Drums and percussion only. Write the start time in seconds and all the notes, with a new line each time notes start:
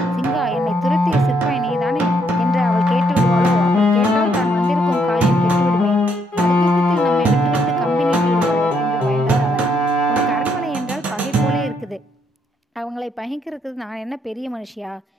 0.24 darbuka tek, frame drum
0.83 darbuka ka
1.12 darbuka dum, frame drum
1.28 darbuka ka
1.41 darbuka tek, frame drum
1.57 darbuka ka
1.71 darbuka ka
2.00 darbuka tek, frame drum
2.29 darbuka tek, frame drum
2.58 darbuka tek
2.72 darbuka ka
2.87 darbuka tek
3.01 darbuka ka
3.16 riq, darbuka dum, frame drum
3.45 riq, darbuka tek, frame drum
3.60 darbuka ka
4.04 riq, darbuka tek, frame drum
4.33 riq, darbuka tek, frame drum
4.64 riq
4.92 riq, darbuka ka
5.21 riq, darbuka dum, frame drum
5.36 darbuka ka
5.50 riq, darbuka tek, frame drum
5.65 darbuka ka
6.08 riq
6.37 riq, darbuka tek, frame drum
6.67 riq
6.96 riq, darbuka ka
7.25 riq, darbuka dum, frame drum
7.41 darbuka ka
7.54 riq, darbuka tek, frame drum
8.13 riq, darbuka tek, frame drum
8.41 riq, darbuka tek, frame drum
8.71 riq
9.00 riq, darbuka ka
9.29 riq, frame drum, darbuka dum
9.44 darbuka ka
9.59 riq, darbuka tek, frame drum
9.73 darbuka ka
9.87 riq, darbuka ka
10.16 riq, darbuka tek, frame drum
10.45 riq, darbuka tek, frame drum
10.75 riq, darbuka tek
10.89 riq, darbuka ka
11.04 riq, darbuka tek
11.19 riq, darbuka ka
11.33 riq, frame drum, darbuka dum